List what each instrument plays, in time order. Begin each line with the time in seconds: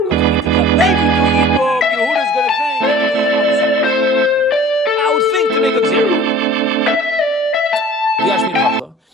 0.11 tonewheel organ E2 G#3 B3 D4
0.46 tonewheel organ E2 G#3 B3 D4
0.82 lead electric guitar G#5
1.82 lead electric guitar E5
2.15 lead electric guitar G#5
2.49 lead electric guitar A5
2.80 tonewheel organ A3 C4 E4, lead electric guitar D5
3.14 tonewheel organ A3 C4 E4
3.84 lead electric guitar C5
4.52 lead electric guitar D5
4.87 lead electric guitar A4
5.49 tonewheel organ A3 C4 E4
5.83 tonewheel organ A3 C4 D4
6.88 lead electric guitar E5
7.21 lead electric guitar D5
7.54 lead electric guitar E5
7.73 lead electric guitar A5
8.19 tonewheel organ A3 C4 E4
8.53 tonewheel organ A3 C4 E4, lead electric guitar A5